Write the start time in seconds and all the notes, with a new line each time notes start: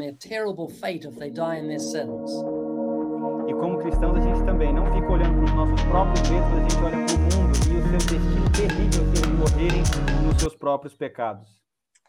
0.23 A#3 D#4 A#4 C#5 A#5, shaker
0.62 shaker
0.70 shaker
1.16 shaker
1.55 shaker
1.78 shaker
2.08 shaker
2.47 shaker
2.54 shaker
3.01 shaker
3.39 shaker
3.62 shaker
3.85 shaker
3.92 D#1 D#5, shaker
4.16 A#3
4.31 shaker
4.39 shaker
4.85 shaker
5.08 F#1
5.24 shaker
5.47 shaker
5.77 D#1 C#4, shaker
5.98 F4
6.16 shaker
6.24 shaker
6.70 shaker
6.93 A#3
7.08 shaker
7.16 D#2
7.31 shaker
7.39 A#1
7.54 shaker
7.62 D#1 D#4 A#4 C#5 F#5, kick, shaker
7.85 F3
8.00 shaker
8.08 finger snap, shaker
8.46 kick
8.54 cross-stick, shaker
8.70 cross-stick
8.77 F#1
8.92 shaker
9.16 shaker
9.23 D#3, finger snap
9.46 D#1, kick, shaker
9.70 cross-stick
9.85 kick, shaker
9.92 C#3, finger snap
10.08 cross-stick
10.31 kick
10.39 shaker